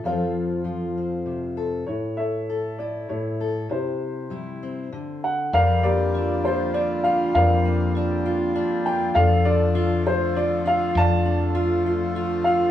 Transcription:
<<
  \new Staff \with { instrumentName = "Upright piano" } { \time 3/4 \key f \major \tempo 4 = 99 << { f''2~ f''8 r8 | cis''8 e''4 d''8 cis''4 | c''2~ c''8 ges''8 | \key g \dorian f''8 d''4 c''8 d''8 f''8 |
f''4 r4. g''8 | f''8 d''4 c''8 d''8 f''8 | a''4 r4. f''8 | } \\ { <a' c''>2~ <a' c''>8 r8 | <e' a'>8 <a' cis''>4. <e' a'>4 | <e' g'>2 r4 | <bes' d''>8 <g' bes'>4. r4 |
<bes' d''>4. r4. | <a' d''>8 <f' a'>4. r4 | <d'' f''>4. r4. | } >> }
  \new Staff \with { instrumentName = "Steel-string acoustic guitar" } { \time 3/4 \key f \major << { <f c' f' a'>4 f'8 c'4 a'8 | r4 a'8 e'4 a'8 | r4 e'8 c'8 r4 | \key g \dorian r8 bes8 d'8 f'8 d'8 f'8~ |
f'8 bes8 d'8 f'8 d'8 f'8~ | f'8 d'8 f'8 f'8 f'8 f'8~ | f'8 d'8 f'8 f'8 f'8 f'8 | } \\ { f,4 f4 c4 | a,2 a,4 | c4 g4 d4 | f,2. |
f,2. | f,2. | f,2. | } >> }
  \new Staff \with { instrumentName = "Vibraphone" } { \time 3/4 \key f \major r2. | r2. | r2. | \key g \dorian f8 d'8 f'8 bes8 f'8 d'8 |
f8 d'8 f'8 bes8 f'8 d'8 | f8 d'8 f'8 a8 f'8 d'8 | f8 d'8 f'8 a8 f'8 d'8 | }
  \new Staff \with { instrumentName = "Harmonium" } { \time 3/4 \key f \major r2. | r2. | r2. | \key g \dorian <d g bes f' g'>2.~ |
<d g bes f' g'>2. | <d f a f' a'>2.~ | <d f a f' a'>2. | }
  \new Staff \with { instrumentName = "Fretless electric bass" } { \clef bass \time 3/4 \key f \major r2. | r2. | r2. | \key g \dorian f,2. |
f,2. | f,2. | f,2. | }
>>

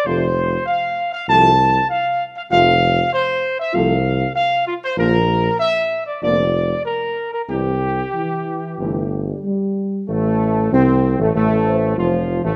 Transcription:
<<
  \new Staff \with { instrumentName = "Trumpet section" } { \time 4/4 \key f \major \tempo 4 = 96 c''4 f''8. f''16 a''4 f''8. f''16 | f''4 c''8. e''16 f''4 f''8 f'16 c''16 | bes'4 e''8. d''16 d''4 bes'8. bes'16 | g'2. r4 |
a4 c'8. a16 a4 f'8. a16 | }
  \new Staff \with { instrumentName = "French horn section" } { \time 4/4 \key f \major <a f'>8 r4. <a f'>8 r4. | <a f'>8 r4. <a f'>8 r4. | <bes f'>8 r4. <bes f'>8 r4. | <g c'>8 r8 e4 a8. g16 g4 |
r2 a'8 c''4. | }
  \new Staff \with { instrumentName = "Trombone section" } { \clef bass \time 4/4 \key f \major <c f>8 r4. <c f>8 r4. | <c f>8 r4. <c f>8 r4. | <d f>8 r4. <d f>8 r4. | <c e>8 r4. <c e>8 r4. |
a4 c'8. a16 a4 f8. a16 | }
  \new Staff \with { instrumentName = "Tuba" } { \clef bass \time 4/4 \key f \major f,,4 r4 c,4 r4 | f,,4 r4 c,4 r4 | bes,,4 r4 f,,4 r4 | c,4 r4 g,,4 r4 |
a,,4 c,8. a,,16 a,,4 f,,8. a,,16 | }
>>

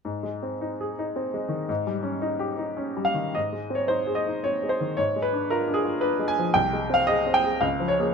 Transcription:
\new Staff \with { instrumentName = "Grand piano" } { \time 3/4 \key aes \major \tempo 4 = 111 << { r2. | r2 r8 f''8 | ees''8. des''16 c''8 ees''8 des''8 c''8 | des''8 ces''8 bes'8 aes'8 ces''8 aes''8 |
g''8. f''16 ees''8 g''8 f''8 des''8 | } \\ { \tuplet 3/2 { aes,8 aes8 c'8 ees'8 aes'8 ees'8 c'8 aes8 ees8 } | \tuplet 3/2 { aes,8 g8 des'8 ees'8 g'8 ees'8 des'8 g8 ees8 } | \tuplet 3/2 { aes,8 aes8 c'8 ees'8 aes'8 ees'8 c'8 aes8 ees8 } | \tuplet 3/2 { aes,8 aes8 d'8 f'8 d'8 f'8 d'8 aes8 f8 } |
\tuplet 3/2 { c,8 aes8 c'8 aes'8 c'8 aes'8 des,8 f8 <bes aes'>8 } | } >> }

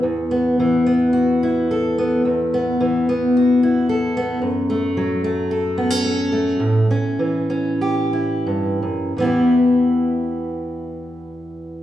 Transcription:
\new Staff \with { instrumentName = "Steel-string acoustic guitar" } { \time 4/4 \key e \dorian \tempo 4 = 108 << { r8 b4 b8 fis'8 e'8 a'8 b8 | r8 b4 b8 fis'8 e'8 a'8 b8 | r8 a4 a8 a'8 b16 cis'16 a'8 a8~ | a8 cis'4 cis'8 g'8 e'4. |
<e b e' g'>1 | } \\ { <e, e>4 e2. | e,4 e2. | fis,4 fis2. | a,4 e2 g,8 fis,8 |
e,1 | } >> }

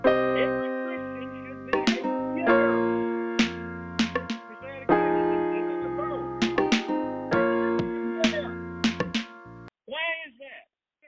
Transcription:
<<
  \new Staff \with { instrumentName = "Grand piano" } { \time 4/4 \key bes \dorian \tempo 4 = 99 <c' g' ees''>1 | <bes f' des''>1 | <f ees' aes'>1 | <bes f' des''>1 | }
  \new Staff \with { instrumentName = "Nylon-string guitar" } { \time 4/4 \key bes \dorian r2 r8. <ees' g'>16 f'16 <c' ees'>8. | r1 | r2 r8 f'16 <ees' g'>8 <c' ees'>8. | r1 | }
  \new Staff \with { instrumentName = "Sub bass" } { \clef bass \time 4/4 \key bes \dorian c,4 r8 g,,4. r8 aes,,8 | bes,,4 r8 f,4. r8 g,,8 | f,,4 r8 c,4. r8 aes,,8 | bes,,4 r8 f,4. r8 bes,,8 | }
  \new DrumStaff \with { instrumentName = "Drums" } \drummode { \time 4/4 r4 r4 r8. ss16 sn4 | r4 r8 sn8 r8 sn16 ss16 sn4 | r4 r4 r8 sn16 ss16 sn4 | bd8. bd16 r8 sn8 r8 sn16 <bd ss>16 sn4 | }
>>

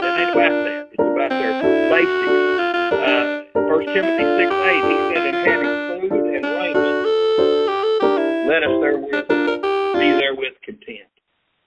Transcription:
<<
  \new Staff \with { instrumentName = "Upright piano" } { \time 4/4 \key bes \lydian \tempo 4 = 188 r4 <d' f' bes'>8 r4. <d' f' bes'>8 r8 | r4 <d' fis' a'>8 r4. <d' fis' a'>8 r8 | r4 <d' g' bes'>8 r4. <d' g' bes'>8 r8 | r4 <d' f' a'>8 r4. <d' f' a'>8 r8 |
r4 <d' f' bes'>8 r4. <d' f' a'>8 r8 | r4 <d' fis' a'>8 r4. <d' fis' c''>8 r8 | r4 <d' g' bes'>8 r4. <e' g' c''>8 r8 | r4 <d' f' bes'>8 r4. <d' f' g'>8 r8 | }
  \new Staff \with { instrumentName = "Alto saxophone" } { \time 4/4 \key bes \lydian f'8 f'8 d'8 d'4 r4. | c'4 e'4 fis'2 | f'8 f'8 d'8 d'4 r4. | d'8 e'8 f'4 g'2 |
f'8 f'8 d'8 d'4 r4. | d'4 fis'4 a'2 | g'8 a'8 g'8 e'4 r4. | r8 d'8 d'8 bes'8 g'4 f'4 | }
>>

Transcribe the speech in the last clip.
That ain't about that. It's about their basics. Uh, Timothy 6, 8, he said, in having food and raiment, let us therewith be therewith content.